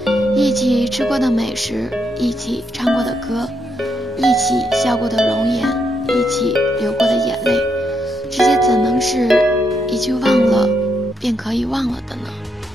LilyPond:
\new Staff \with { instrumentName = "Handbells" } { \time 3/4 \key cis \minor \tempo 4 = 65 << { bis'2~ bis'8 r8 | e''4. fis''8 e''8 e''8~ | e''8 b'8 cis''8 e''8 cis''4 | fis''4 dis''4 bis'4 | } \\ { gis4 <gis' dis''>4 <gis' dis''>4 | cis'4 <gis' cis''>4 <gis' cis''>4 | cis'4 gis'4 gis'4 | <fis' a' cis''>4 <fis' a'>4 <gis fis' gis'>4 | } >> }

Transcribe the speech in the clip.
一起吃过的美食，一起唱过的歌，一起笑过的容颜，一起流过的眼泪，这些怎能是一句忘了便可以忘了的呢？